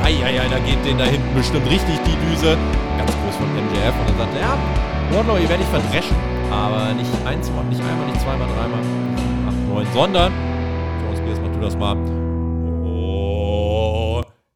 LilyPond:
<<
  \new Staff \with { instrumentName = "Overdriven electric guitar" } { \time 6/8 \key e \minor \tempo 4. = 59 <b, fis b d'>8 <fis b d'>8 <b, fis b d'>8 <fis b d'>8 <b, fis b d'>8 <fis b d'>8 | <d fis a d'>8 <fis a d'>8 <d fis a d'>8 <fis a d'>8 <d fis a d'>8 <fis a d'>8 | <d fis a d'>8 <fis a d'>8 <d fis a d'>8 <fis a d'>8 <d fis a d'>8 <fis a d'>8 | <b, fis b d'>2~ <b, fis b d'>8 <b, fis b d'>8 |
<b, fis b d'>2~ <b, fis b d'>8 <b, fis b d'>8 | <e b e' g'>2.~ | <e b e' g'>2. | }
  \new Staff \with { instrumentName = "Picked electric bass" } { \clef bass \time 6/8 \key e \minor e,16 r16 a,,8 r16 b,,4 a,,16 b,,16 r16 | d,8 d,8 r16 d,8 r16 d16 r16 a,,8 | fis,16 r16 cis,8 r16 d,4 cis,16 fis,16 r16 | b,,8. b,8. b,,8. b,8 r16 |
b,,8. b,8. b,,8. b,8 r16 | e,,2.~ | e,,2. | }
  \new DrumStaff \with { instrumentName = "Drums" } \drummode { \time 6/8 <bd cymr>8 cymr8 <bd cymr>8 <cymr sn>8 cymr8 cymr8 | <bd cymr>8 cymr8 <bd cymr>8 <cymr sn>8 cymr8 cymr8 | <bd cymr>8 cymr8 <bd cymr>8 sn8 sn16 sn16 sn8 | <hh bd>8 hh8 hh8 <hh sn>8 hh8 hh8 |
<hh bd>8 hh8 hh8 <hh ss>8 hh8 hh8 | <bd cymr>4. r4. | r4. r4. | }
>>